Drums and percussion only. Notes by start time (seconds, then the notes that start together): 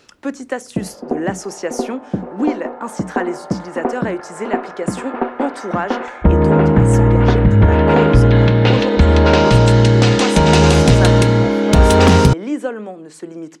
0.76 kick, closed hi-hat, ride
0.93 closed hi-hat, ride
1.02 snare
1.10 snare, open hi-hat
1.20 ride
1.27 kick, closed hi-hat, ride
1.44 closed hi-hat, ride
1.62 closed hi-hat, ride
1.70 snare
1.78 snare, ride
1.88 snare
1.96 closed hi-hat, ride
2.05 ride
2.13 kick, closed hi-hat, ride
2.22 snare
2.31 closed hi-hat, ride
2.39 snare
2.47 snare, ride
2.57 ride
2.65 snare, closed hi-hat, ride
2.82 closed hi-hat, ride
2.99 kick, closed hi-hat, ride
3.16 snare, closed hi-hat, ride
3.26 snare
3.33 closed hi-hat, ride
3.51 kick, closed hi-hat, ride
3.68 closed hi-hat, ride
3.76 snare
3.85 snare, closed hi-hat, open hi-hat
3.94 ride
4.02 kick, closed hi-hat, ride
4.19 closed hi-hat, ride
4.36 closed hi-hat, ride
4.45 snare
4.53 snare, closed hi-hat, ride
4.63 snare
4.70 closed hi-hat, ride
4.80 ride
4.88 kick, closed hi-hat, ride
4.97 snare
5.05 closed hi-hat, ride
5.14 snare
5.21 snare, closed hi-hat, ride
5.31 ride
5.39 snare, closed hi-hat, open hi-hat
5.56 closed hi-hat, ride
5.73 kick, closed hi-hat, ride
5.90 snare, closed hi-hat, ride
6.00 snare
6.08 closed hi-hat, ride
6.25 kick, closed hi-hat, ride
6.41 closed hi-hat, ride
6.51 snare
6.59 snare, closed hi-hat, open hi-hat
6.68 ride
6.76 kick, snare, closed hi-hat, ride
6.93 closed hi-hat, ride
7.11 closed hi-hat, ride
7.19 snare
7.28 snare, closed hi-hat, ride
7.37 snare
7.45 closed hi-hat, ride
7.55 ride
7.62 kick, closed hi-hat, ride
7.71 snare
7.79 closed hi-hat, ride
7.88 snare
7.96 snare, closed hi-hat, ride
8.05 ride
8.13 closed hi-hat, ride
8.31 closed hi-hat, ride
8.48 kick, closed hi-hat, ride
8.65 snare, closed hi-hat, ride
8.73 snare
8.82 closed hi-hat, ride
8.99 kick, closed hi-hat, ride
9.16 closed hi-hat, ride
9.25 snare
9.33 snare, closed hi-hat, open hi-hat
9.42 ride
9.50 kick, snare, closed hi-hat, ride
9.68 closed hi-hat, ride
9.84 closed hi-hat, ride
10.02 snare, closed hi-hat, ride
10.11 snare
10.19 snare, closed hi-hat, open hi-hat
10.28 ride
10.36 kick, closed hi-hat, ride
10.45 snare
10.53 snare, closed hi-hat, open hi-hat
10.63 snare
10.71 snare, closed hi-hat, open hi-hat
10.79 ride
10.88 kick, snare, closed hi-hat, ride
11.05 closed hi-hat, ride
11.22 kick, closed hi-hat, ride
11.73 kick, closed hi-hat, ride
11.90 closed hi-hat, ride
11.99 snare
12.07 snare, closed hi-hat, open hi-hat
12.16 ride
12.25 kick, closed hi-hat, ride